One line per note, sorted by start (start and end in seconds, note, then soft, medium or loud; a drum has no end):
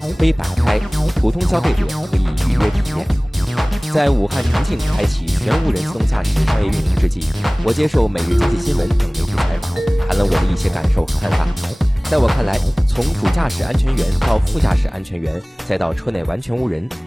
0.08 0.12 G#3 medium
0.08 tambourine medium
0.19 0.24 G#2 medium
0.19 kick loud
0.19 closed hi-hat medium
0.19 tambourine soft
0.44 0.55 F#2 medium
0.44 clap soft
0.44 closed hi-hat medium
0.44 open hi-hat loud
0.44 tambourine medium
0.57 0.65 D#2 medium
0.57 0.70 B2 medium
0.57 tambourine soft
0.67 0.79 G#2 medium
0.67 kick loud
0.67 snare loud
0.67 clap loud
0.67 open hi-hat medium
0.67 tambourine soft
0.81 0.87 G#3 loud
0.81 snare soft
0.92 1.09 G#1 medium
0.92 1.07 D#3 medium
0.92 closed hi-hat medium
0.92 open hi-hat loud
0.92 tambourine medium
1.05 1.09 G#3 medium
1.05 closed hi-hat soft
1.05 tambourine soft
1.16 1.25 G#1 loud
1.16 1.21 G#2 medium
1.16 kick loud
1.16 closed hi-hat medium
1.16 tambourine soft
1.29 closed hi-hat soft
1.40 1.49 G#1 loud
1.40 1.51 F#2 medium
1.40 closed hi-hat medium
1.40 open hi-hat medium
1.40 tambourine medium
1.53 1.66 B2 medium
1.53 tambourine soft
1.64 1.75 G#2 medium
1.64 kick loud
1.64 snare loud
1.64 clap loud
1.64 closed hi-hat medium
1.64 tambourine soft
1.78 1.85 F#1 medium
1.78 1.84 G#3 loud
1.78 snare soft
1.89 2.03 D#3 medium
1.89 closed hi-hat medium
1.89 open hi-hat medium
1.89 tambourine medium
2.02 2.06 G#3 medium
2.02 tambourine soft
2.13 2.17 G#2 medium
2.13 kick loud
2.13 closed hi-hat medium
2.13 tambourine soft
2.26 2.80 G#1 medium
2.26 clap soft
2.37 2.48 F#2 medium
2.37 closed hi-hat medium
2.37 open hi-hat loud
2.37 tambourine medium
2.50 2.63 B2 medium
2.50 tambourine soft
2.61 2.72 G#2 medium
2.61 kick loud
2.61 snare loud
2.61 clap loud
2.61 closed hi-hat medium
2.61 tambourine soft
2.74 2.81 G#3 loud
2.74 kick medium
2.85 3.00 D#3 medium
2.85 closed hi-hat medium
2.85 open hi-hat loud
2.85 tambourine medium
2.98 3.02 G#3 medium
2.98 tambourine soft
3.10 3.19 G#1 loud
3.10 3.14 G#2 medium
3.10 kick loud
3.10 closed hi-hat medium
3.10 tambourine soft
3.33 3.43 G#1 loud
3.33 3.45 F#2 medium
3.33 closed hi-hat medium
3.33 open hi-hat medium
3.33 tambourine medium
3.47 3.60 B2 medium
3.47 snare medium
3.47 tambourine medium
3.58 3.69 G#2 medium
3.58 kick loud
3.58 snare loud
3.58 clap loud
3.58 closed hi-hat medium
3.58 tambourine soft
3.71 3.79 F#1 loud
3.71 3.77 G#3 loud
3.71 snare soft
3.82 3.97 D#3 medium
3.82 closed hi-hat medium
3.82 open hi-hat medium
3.82 tambourine medium
3.95 3.99 G#3 medium
3.95 tambourine soft
4.06 4.11 G#2 medium
4.06 kick loud
4.06 closed hi-hat medium
4.06 tambourine soft
4.31 4.42 F#2 medium
4.31 snare medium
4.31 clap soft
4.31 closed hi-hat medium
4.31 open hi-hat loud
4.31 tambourine medium
4.37 snare medium
4.37 closed hi-hat medium
4.43 4.52 D#2 medium
4.43 4.56 B2 medium
4.43 snare medium
4.43 closed hi-hat medium
4.43 tambourine soft
4.49 snare medium
4.49 closed hi-hat medium
4.55 4.66 G#2 medium
4.55 kick loud
4.55 snare loud
4.55 clap loud
4.55 open hi-hat medium
4.55 tambourine soft
4.68 4.74 G#3 loud
4.68 snare soft
4.79 4.96 G#1 medium
4.79 4.94 D#3 medium
4.79 snare medium
4.79 closed hi-hat medium
4.79 open hi-hat medium
4.79 tambourine medium
4.85 snare medium
4.85 closed hi-hat medium
4.91 4.96 G#3 medium
4.91 snare medium
4.91 closed hi-hat medium
4.91 tambourine soft
4.97 snare medium
4.97 closed hi-hat medium
5.03 5.12 G#1 loud
5.03 5.08 G#2 medium
5.03 kick loud
5.03 closed hi-hat medium
5.03 tambourine soft
5.16 closed hi-hat soft
5.27 5.37 G#1 loud
5.27 5.38 F#2 medium
5.27 closed hi-hat medium
5.27 open hi-hat loud
5.27 tambourine medium
5.41 5.53 B2 medium
5.41 tambourine medium
5.52 5.63 G#2 medium
5.52 kick loud
5.52 snare loud
5.52 clap loud
5.52 closed hi-hat medium
5.65 5.73 F#1 loud
5.65 5.71 G#3 loud
5.65 snare soft
5.76 5.91 D#3 medium
5.76 closed hi-hat medium
5.76 open hi-hat medium
5.76 tambourine medium
5.88 5.93 G#3 medium
5.88 tambourine soft
6.00 6.05 G#2 medium
6.00 kick loud
6.00 closed hi-hat medium
6.00 tambourine soft
6.13 6.61 G#1 medium
6.13 clap soft
6.24 6.32 G#2 medium
6.24 closed hi-hat medium
6.24 open hi-hat loud
6.24 tambourine medium
6.38 6.44 D#3 medium
6.38 tambourine soft
6.48 6.63 D#3 medium
6.48 kick loud
6.48 snare loud
6.48 clap loud
6.48 closed hi-hat medium
6.62 6.69 B1 medium
6.62 6.71 G#3 medium
6.62 kick medium
6.72 6.82 F#1 medium
6.72 6.80 D#3 loud
6.72 closed hi-hat medium
6.72 open hi-hat loud
6.72 tambourine medium
6.86 6.94 B1 loud
6.86 6.95 F#2 medium
6.86 tambourine medium
6.97 7.06 F1 medium
6.97 kick loud
6.97 closed hi-hat medium
6.97 tambourine soft
7.21 7.30 F1 loud
7.21 7.32 D#2 medium
7.21 closed hi-hat medium
7.21 open hi-hat loud
7.21 tambourine medium
7.34 7.47 G#2 medium
7.34 snare medium
7.34 tambourine soft
7.45 7.56 F2 medium
7.45 kick loud
7.45 snare loud
7.45 clap loud
7.45 closed hi-hat medium
7.45 tambourine soft
7.58 7.66 D#1 medium
7.58 7.65 F3 loud
7.58 snare medium
7.69 7.84 F2 medium
7.69 closed hi-hat medium
7.69 open hi-hat loud
7.69 tambourine medium
7.83 7.86 F3 medium
7.83 tambourine soft
7.94 7.98 F2 medium
7.94 kick loud
7.94 closed hi-hat medium
7.94 tambourine soft
8.18 8.29 D#2 medium
8.18 clap soft
8.18 closed hi-hat medium
8.18 open hi-hat loud
8.18 tambourine medium
8.31 8.39 C2 medium
8.31 8.44 G#2 medium
8.31 8.48 F4 medium
8.31 tambourine medium
8.41 8.53 F2 medium
8.41 kick loud
8.41 snare loud
8.41 clap loud
8.41 open hi-hat medium
8.41 tambourine soft
8.55 8.61 F3 loud
8.55 snare soft
8.65 8.84 F1 medium
8.65 8.81 F2 medium
8.65 closed hi-hat medium
8.65 open hi-hat loud
8.65 tambourine medium
8.78 8.83 F3 medium
8.78 closed hi-hat soft
8.78 tambourine medium
8.91 8.99 F1 loud
8.91 8.95 F2 medium
8.91 kick loud
8.91 closed hi-hat medium
8.91 tambourine soft
9.03 closed hi-hat soft
9.14 9.24 F1 loud
9.14 9.25 D#2 medium
9.14 closed hi-hat medium
9.14 open hi-hat loud
9.14 tambourine medium
9.28 9.40 G#2 medium
9.28 tambourine medium
9.38 9.50 F2 medium
9.38 kick loud
9.38 snare loud
9.38 clap loud
9.38 closed hi-hat medium
9.38 tambourine soft
9.52 9.60 D#1 loud
9.52 9.58 F3 loud
9.52 snare soft
9.62 9.78 F2 medium
9.62 closed hi-hat medium
9.62 open hi-hat loud
9.62 tambourine medium
9.76 9.80 F3 medium
9.76 10.11 A#4 medium
9.76 tambourine medium
9.87 9.92 F2 medium
9.87 kick loud
9.87 closed hi-hat medium
9.87 tambourine soft
10.00 10.54 F1 medium
10.00 clap soft
10.11 10.22 D#2 medium
10.11 closed hi-hat medium
10.11 open hi-hat loud
10.11 tambourine loud
10.24 10.37 G#2 medium
10.24 tambourine medium
10.36 10.46 F2 medium
10.36 kick loud
10.36 snare loud
10.36 clap loud
10.36 closed hi-hat medium
10.36 tambourine soft
10.48 10.55 F3 loud
10.48 kick medium
10.60 10.74 F2 medium
10.60 closed hi-hat medium
10.60 open hi-hat loud
10.60 tambourine medium
10.73 10.77 F3 medium
10.73 tambourine medium
10.84 10.93 F1 loud
10.84 10.88 F2 medium
10.84 kick loud
10.84 closed hi-hat medium
10.84 tambourine soft
11.08 11.17 F1 loud
11.08 11.19 D#2 medium
11.08 closed hi-hat medium
11.08 open hi-hat loud
11.08 tambourine medium
11.21 11.34 G#2 medium
11.21 snare medium
11.21 tambourine soft
11.32 11.43 F2 medium
11.32 kick loud
11.32 snare loud
11.32 clap loud
11.32 closed hi-hat medium
11.32 tambourine soft
11.45 11.53 D#1 loud
11.45 11.52 F3 loud
11.45 snare medium
11.57 11.71 F2 medium
11.57 closed hi-hat medium
11.57 open hi-hat loud
11.57 tambourine medium
11.69 11.73 F3 medium
11.69 tambourine medium
11.80 11.85 F2 medium
11.80 kick loud
11.80 closed hi-hat medium
11.80 tambourine soft
12.05 12.16 D#2 medium
12.05 clap soft
12.05 closed hi-hat medium
12.05 open hi-hat loud
12.05 tambourine medium
12.17 12.26 C2 medium
12.17 12.31 G#2 medium
12.17 tambourine medium
12.29 12.40 F2 medium
12.29 kick loud
12.29 snare loud
12.29 clap loud
12.29 open hi-hat medium
12.29 tambourine soft
12.42 12.48 F3 loud
12.42 snare soft
12.53 12.71 F1 medium
12.53 12.68 F2 medium
12.53 closed hi-hat medium
12.53 open hi-hat loud
12.53 tambourine medium
12.66 12.70 F3 medium
12.66 closed hi-hat soft
12.66 tambourine medium
12.77 12.87 F1 loud
12.77 12.82 F2 medium
12.77 kick loud
12.77 closed hi-hat medium
12.77 tambourine soft
12.91 closed hi-hat soft
13.01 13.11 F1 loud
13.01 13.13 D#2 medium
13.01 closed hi-hat medium
13.01 open hi-hat loud
13.01 tambourine medium
13.15 13.27 G#2 medium
13.15 tambourine medium
13.25 13.37 F2 medium
13.25 kick loud
13.25 snare loud
13.25 clap loud
13.25 closed hi-hat medium
13.25 tambourine soft
13.39 13.47 D#1 medium
13.39 13.45 F3 loud
13.39 snare soft
13.50 13.65 F2 medium
13.50 closed hi-hat medium
13.50 open hi-hat loud
13.50 tambourine loud
13.63 13.67 F3 medium
13.63 tambourine medium
13.74 13.79 F2 medium
13.74 kick loud
13.74 closed hi-hat medium
13.74 tambourine soft
13.87 14.35 F1 medium
13.87 clap soft
13.97 14.03 F3 medium
13.97 closed hi-hat medium
13.97 open hi-hat loud
13.97 tambourine loud
14.11 14.18 F2 medium
14.11 tambourine medium
14.22 14.30 F2 medium
14.22 kick loud
14.22 snare loud
14.22 clap loud
14.22 closed hi-hat medium
14.22 tambourine soft
14.35 14.43 G#1 medium
14.35 14.48 F2 loud
14.35 kick medium
14.46 14.56 D#1 medium
14.46 14.54 A#2 medium
14.46 closed hi-hat medium
14.46 open hi-hat loud
14.46 tambourine medium
14.60 14.68 G#1 loud
14.60 14.69 F#2 loud
14.60 tambourine medium
14.71 14.80 G#1 loud
14.71 14.75 G#2 medium
14.71 kick loud
14.71 closed hi-hat medium
14.71 closed hi-hat soft
14.71 tambourine soft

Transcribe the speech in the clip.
非摆拍，普通消费者可以预约体验。在武汉、重庆开启全无人自动驾驶商业运营之际，我接受《每日经济新闻》等媒体采访，谈了我的一些感受和看法。在我看来，从主驾驶安全员到副驾驶安全员，再到车内完全无人，